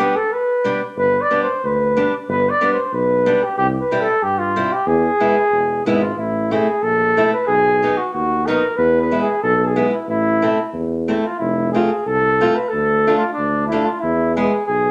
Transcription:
0.00 0.13 G3 medium
0.00 0.14 B3 medium
0.00 0.14 D4 medium
0.00 0.18 G4 loud
0.16 0.34 A4 medium
0.33 0.82 B4 medium
0.64 0.79 G3 medium
0.64 0.79 B3 medium
0.64 0.80 D4 medium
0.96 1.19 G1 medium
0.96 1.23 B4 loud
1.21 1.42 D5 medium
1.30 1.45 G3 medium
1.30 1.45 B3 soft
1.30 1.46 D4 medium
1.43 1.66 C5 medium
1.64 2.06 D2 medium
1.64 2.14 B4 medium
1.97 2.11 G3 medium
1.97 2.11 B3 soft
1.97 2.11 D4 medium
2.28 2.50 G1 loud
2.28 2.51 B4 loud
2.50 2.71 D5 medium
2.61 2.76 G3 medium
2.61 2.76 B3 medium
2.61 2.76 D4 medium
2.73 2.95 C5 medium
2.93 3.35 B1 medium
2.93 3.44 B4 loud
3.26 3.41 G3 medium
3.26 3.40 B3 medium
3.26 3.40 D4 medium
3.43 3.57 G4 medium
3.58 3.79 C2 loud
3.58 3.67 G4 loud
3.80 4.02 B4 medium
3.91 4.06 G3 medium
3.91 4.06 C4 medium
3.91 4.06 E4 medium
4.01 4.24 A4 medium
4.22 4.65 G2 medium
4.22 4.40 G4 medium
4.38 4.74 F4 medium
4.56 4.70 G3 medium
4.56 4.70 C4 medium
4.56 4.70 E4 medium
4.73 4.88 G4 medium
4.86 5.08 E2 loud
4.86 5.85 G#4 loud
5.20 5.35 G#3 medium
5.20 5.35 B3 medium
5.20 5.35 E4 medium
5.51 5.83 E1 medium
5.85 6.15 G#1 medium
5.85 6.01 G#3 medium
5.85 6.01 B3 medium
5.85 6.03 E4 medium
5.85 6.01 E4 medium
6.02 6.19 F4 medium
6.17 6.60 A1 medium
6.17 6.54 E4 medium
6.51 6.66 A3 medium
6.51 6.66 C4 soft
6.51 6.66 E4 medium
6.51 6.84 G#4 medium
6.82 7.25 A#1 medium
6.82 7.32 A4 loud
7.17 7.32 A3 medium
7.17 7.32 C4 medium
7.17 7.32 E4 medium
7.33 7.46 B4 medium
7.47 7.91 B1 medium
7.47 7.98 G#4 loud
7.83 7.97 F#3 medium
7.83 7.97 B3 medium
7.83 7.97 D#4 medium
7.97 8.13 F#4 medium
8.13 8.56 D#2 medium
8.13 8.48 F#4 medium
8.46 8.62 F#3 medium
8.46 8.62 B3 medium
8.46 8.62 D#4 medium
8.46 8.76 A#4 medium
8.77 9.21 E2 loud
8.77 8.98 B4 loud
9.01 9.21 B4 medium
9.11 9.26 G#3 medium
9.11 9.26 B3 soft
9.11 9.26 E4 medium
9.22 9.42 G#4 medium
9.42 9.86 B1 loud
9.42 9.63 A4 medium
9.66 9.86 G#4 medium
9.76 9.91 G#3 medium
9.76 9.91 B3 medium
9.76 9.91 E4 medium
9.88 10.08 E4 medium
10.07 10.51 A1 medium
10.07 10.71 E4 medium
10.42 10.57 A3 medium
10.42 10.57 C4 medium
10.42 10.57 E4 medium
10.73 11.17 E2 medium
11.08 11.23 A3 medium
11.08 11.23 C4 medium
11.08 11.26 E4 medium
11.08 11.23 E4 medium
11.24 11.40 F4 medium
11.39 11.83 F1 medium
11.39 11.71 E4 medium
11.72 11.89 A3 medium
11.72 11.89 C4 medium
11.72 11.90 F4 medium
11.72 12.03 G#4 medium
12.06 12.49 C2 medium
12.06 12.56 A4 loud
12.41 12.55 A3 medium
12.41 12.55 C4 medium
12.41 12.55 F4 medium
12.55 12.70 B4 medium
12.68 13.16 A4 loud
12.73 13.15 D2 medium
13.07 13.21 A3 medium
13.07 13.21 D4 medium
13.07 13.21 F4 medium
13.17 13.32 F4 medium
13.33 13.66 D4 medium
13.38 13.80 D2 medium
13.67 13.87 E4 medium
13.72 13.86 A3 medium
13.72 13.86 D4 medium
13.72 13.86 F4 medium
13.85 14.02 F4 medium
14.00 14.45 E2 loud
14.00 14.35 E4 medium
14.35 14.51 G#3 medium
14.35 14.51 B3 medium
14.35 14.51 E4 medium
14.35 14.65 G#4 medium
14.66 14.91 B1 medium
14.66 14.91 G#4 medium

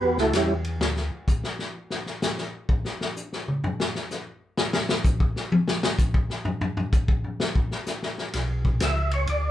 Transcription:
0.00 0.18 E2 medium
0.00 0.18 B3 medium
0.00 0.18 F#4 medium
0.00 0.18 G4 medium
0.00 0.18 B4 medium
0.18 0.33 C#2 medium
0.18 0.34 A3 medium
0.18 0.34 E4 medium
0.18 0.34 F#4 medium
0.18 0.34 A4 medium
0.18 snare soft
0.33 0.79 E2 medium
0.33 0.54 G3 medium
0.33 0.54 C#4 medium
0.33 0.54 E4 medium
0.33 0.54 G4 medium
0.33 snare medium
0.33 hi-hat pedal medium
0.33 ride medium
0.64 ride soft
0.80 1.10 D2 medium
0.80 snare medium
0.96 snare soft
1.27 kick medium
1.27 hi-hat pedal medium
1.44 snare soft
1.59 snare soft
1.90 snare soft
2.06 snare soft
2.22 snare medium
2.22 hi-hat pedal medium
2.38 snare soft
2.69 kick medium
2.85 snare soft
3.01 snare medium
3.16 hi-hat pedal medium
3.33 snare soft
3.48 mid tom soft
3.64 floor tom medium
3.80 snare medium
3.95 snare soft
4.11 snare soft
4.11 hi-hat pedal soft
4.57 snare medium
4.73 snare loud
4.89 snare loud
5.04 kick medium
5.04 hi-hat pedal medium
5.20 kick medium
5.36 snare soft
5.52 high tom medium
5.68 snare loud
5.83 snare loud
5.98 kick medium
5.98 hi-hat pedal medium
6.14 kick medium
6.30 snare soft
6.45 floor tom medium
6.61 floor tom medium
6.77 floor tom medium
6.92 kick medium
6.92 hi-hat pedal medium
7.08 kick medium
7.24 floor tom soft
7.40 snare medium
7.55 kick medium
7.71 snare soft
7.86 snare soft
7.86 hi-hat pedal medium
8.03 snare soft
8.18 snare soft
8.33 8.79 B1 medium
8.33 snare soft
8.33 ride medium
8.65 kick medium
8.80 9.26 C#2 medium
8.80 9.12 E5 medium
8.80 snare medium
8.80 hi-hat pedal medium
8.80 ride medium
9.11 9.28 C#5 loud
9.11 ride soft
9.27 9.50 D2 medium
9.27 9.50 D5 medium
9.27 ride medium

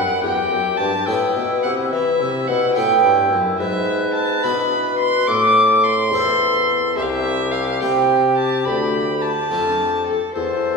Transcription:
0.00 0.21 F#2 medium
0.00 0.23 F#2 medium
0.00 0.22 B4 medium
0.00 0.23 F#5 medium
0.23 0.50 E2 medium
0.23 0.49 E2 medium
0.23 1.07 G4 medium
0.23 0.79 G5 medium
0.51 0.78 F#2 medium
0.51 0.76 F#2 soft
0.78 0.91 G2 medium
0.78 1.05 G2 medium
0.78 1.08 A5 medium
1.06 1.20 A2 medium
1.06 1.33 A2 medium
1.06 1.48 B3 soft
1.06 2.75 E4 medium
1.06 1.69 E4 soft
1.06 1.69 B4 soft
1.06 1.62 G5 medium
1.36 1.63 B2 medium
1.36 1.61 B2 medium
1.63 1.89 C3 medium
1.63 1.92 C3 medium
1.63 1.71 F#5 medium
1.92 2.22 E3 medium
1.92 2.18 E3 medium
1.92 2.49 E5 medium
2.20 2.47 C3 medium
2.20 2.45 C3 medium
2.48 2.75 B2 medium
2.48 2.73 B2 medium
2.48 2.74 F#5 medium
2.74 3.00 A2 soft
2.74 3.03 A2 medium
2.74 3.16 B3 soft
2.74 3.57 E4 medium
2.74 3.36 E4 soft
2.74 3.36 B4 soft
2.74 3.29 G5 medium
3.03 3.31 G2 medium
3.03 3.29 G2 medium
3.31 3.59 F#2 medium
3.31 3.57 F#2 medium
3.59 4.40 G#2 medium
3.59 5.30 B4 medium
3.59 4.11 E5 medium
4.15 4.45 A5 medium
4.43 5.26 B2 medium
4.43 5.24 B2 medium
4.43 5.04 D4 soft
4.43 5.05 E4 soft
4.43 5.05 B4 soft
4.43 4.99 B5 medium
4.99 5.29 C6 medium
5.27 6.13 A2 medium
5.27 6.08 A2 medium
5.27 5.97 A4 medium
5.27 5.86 D6 loud
5.84 6.97 C6 loud
6.11 6.98 E2 medium
6.11 6.93 E2 medium
6.11 6.73 C4 soft
6.11 6.74 E4 soft
6.11 6.74 A4 soft
6.11 6.99 A4 medium
6.97 7.81 C2 medium
6.97 7.78 C2 medium
6.97 7.81 G4 medium
6.97 7.05 E5 medium
7.04 7.11 F5 medium
7.10 7.53 E5 medium
7.52 7.82 F5 medium
7.80 8.64 C3 medium
7.80 8.62 C3 medium
7.80 8.43 C4 soft
7.80 8.43 E4 soft
7.80 8.43 G4 soft
7.80 10.04 G4 medium
7.80 8.37 G5 medium
8.38 8.67 A5 medium
8.66 9.33 D2 medium
8.66 9.46 D2 soft
8.66 9.23 B5 medium
9.21 10.07 A5 medium
9.50 10.06 F2 medium
9.50 10.04 F2 soft
9.50 10.12 A3 soft
9.50 10.12 D4 soft
9.50 10.12 F4 soft
10.07 10.35 A4 medium
10.35 10.77 E2 medium
10.35 10.77 A4 medium
10.35 10.77 C5 medium

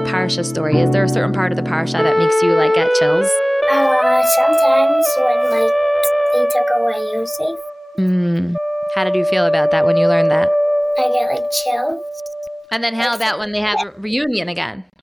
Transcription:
0.00 0.68 C3 medium
0.00 0.69 A3 medium
0.00 0.70 D4 medium
0.00 0.70 E4 medium
0.00 0.33 A4 medium
0.72 1.96 C3 medium
0.72 1.96 A3 medium
0.72 1.97 D4 medium
0.72 1.97 F#4 medium
1.99 2.82 A4 medium
2.81 3.22 B4 medium
3.21 3.62 C#5 medium
3.62 4.04 D5 medium
4.02 5.07 E5 loud
5.06 7.72 D5 loud
8.55 12.59 D5 loud

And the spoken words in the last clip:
parsha story? Is there a certain part of the parsha that makes you like get chills? Uh, sometimes when like they took away Yosef, Mm. How did you feel about that when you learned that? I get like chills. And then how about when they have a reunion again?